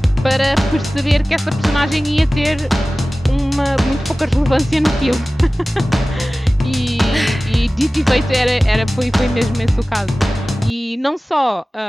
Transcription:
<<
  \new Staff \with { instrumentName = "Picked electric bass" } { \clef bass \time 4/4 \key g \dorian \tempo 4 = 112 g,,16 g,,16 g,16 g,,16 g,,16 g,,16 g,,16 g,,16 g,16 g,16 g,16 g,16 g,,16 g,,16 g,,16 g,,16 | f,,16 f,,16 f,,16 f,,16 f,,16 f,,16 f,,16 f,,16 c,16 c,16 c,16 c,16 f,,16 f,,16 f,,16 f,,16 | d,16 d,16 a,,16 d,16 c,16 d,16 d,16 d,16 a,,16 a,,16 a,,16 a,,16 c,16 c,16 c,16 c,16 | g,,16 g,,16 g,,16 g,,16 g,,16 g,,16 g,,16 g,,16 d,16 d,16 d,16 d,16 g,,16 g,,16 g,,16 g,,16 |
g,,16 g,,16 g,16 g,,16 g,,16 g,,16 g,,16 g,,16 g,16 g,,16 g,,16 g,,16 g,16 g,,16 g,16 g,,16 | }
  \new DrumStaff \with { instrumentName = "Drums" } \drummode { \time 4/4 <hh bd>16 <hh tommh>16 hh16 hh16 <hc hh bd sn>16 hh16 hh16 hh16 <hh bd>16 hh16 hh16 <hh tommh>16 <hc hh bd sn>16 hh16 hh16 hh16 | <hh bd>16 <hh tommh>16 hh16 hh16 <hc hh bd sn>16 hh16 <hh tommh>16 hh16 <hh bd>16 hh16 hh16 hh16 <hc hh bd sn>16 hh16 hh16 hh16 | <hh bd>16 <hh tommh>16 hh16 hh16 <hc hh bd sn>16 hh16 hh16 hh16 <hh bd>16 hh16 hh16 <hh tommh>16 <hc hh bd sn>16 hh16 hh16 hh16 | <hh bd>16 <hh tommh>16 hh16 hh16 <hc hh bd sn>16 hh16 <hh tommh>16 hh16 <hh bd>16 hh16 hh16 hh16 <hc hh bd sn>16 hh16 hh16 hh16 |
<hh bd>16 <hh tommh>16 hh16 hh16 <hc hh bd sn>16 hh16 <hh tommh>16 hh16 <hh bd>16 hh16 hh16 <hh tommh>16 <hc hh bd sn>16 hh16 <hh tommh>16 <hh toml>16 | }
>>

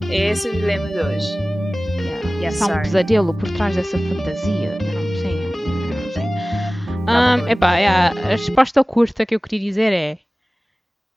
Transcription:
<<
  \new Staff \with { instrumentName = "Lead electric guitar" } { \time 7/8 \key f \dorian \tempo 4 = 123 f'8 g'4 d''2 | c''8 bes'8 aes'4 r4. | f'8 g'4 d''4~ d''16 c''16 bes'8~ | bes'8. aes'8. c''8 f''4 r8 |
r4 d''8 c''4 aes'4 | }
  \new Staff \with { instrumentName = "Tine electric piano" } { \time 7/8 \key f \dorian r2. r8 | r2 r8 g''8 d''8 | r2. r8 | r2. r8 |
r2. r8 | }
  \new Staff \with { instrumentName = "Tine electric piano" } { \time 7/8 \key f \dorian <f aes d' g'>16 r8. <f aes d' g'>4 <f aes d' g'>4.~ | <f aes d' g'>16 r8. <f aes d' bes'>4 <f aes d' g'>4.~ | <f aes d' g'>16 r8. <f aes d' g'>4 <f aes d' f'>4.~ | <f aes d' f'>16 r8. <f aes d' aes'>4 <f aes d' g'>4. |
<f aes ees' g'>4 <f aes ees' g'>4 <f aes ees' g''>4. | }
  \new Staff \with { instrumentName = "Fretless electric bass" } { \clef bass \time 7/8 \key f \dorian f,16 f,8 r16 f,8 d,16 r16 aes,8 r16 aes,8. | f,16 f,8 r16 f,8 d,16 r16 aes,8 r16 aes,8. | f,16 f,8 r16 f,8 d,16 r16 aes,8 r16 aes,8. | f,16 f,8 r16 f,8 d,16 r16 aes,8 r16 aes,8. |
f,8. aes,8 r16 f,16 r16 f,8 r16 aes,16 r16 f16 | }
>>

